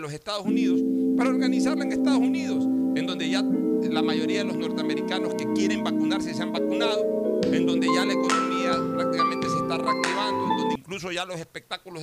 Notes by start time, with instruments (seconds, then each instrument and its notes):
0.45 analog synth pad A2 G3 C4, tine electric piano G3 A3 C4
0.49 tine electric piano E4 A4
3.49 analog synth pad B2 A3 D#4, tine electric piano F#3 A3 B3 D#4
3.55 tine electric piano A4
6.56 tine electric piano G#4 C#5
6.82 tine electric piano A4 D#5
7.25 tine electric piano F#4 B4
7.41 808-style bass A1, tine electric piano G3 A3 C4, analog synth pad G4 C5 A5, kick
7.45 tine electric piano E4 A4
7.88 synth bell C6
8.31 synth bell E6, clap
8.73 808-style bass A1, kick
9.19 synth bell D6
9.42 808-style bass A1, kick
9.88 synth bell C6
10.04 synth bell B5, clap
10.30 808-style bass A2
10.45 tine electric piano F#3 A3 B3, analog synth pad D#4 B4
10.49 tine electric piano D#4 A4, synth bell A5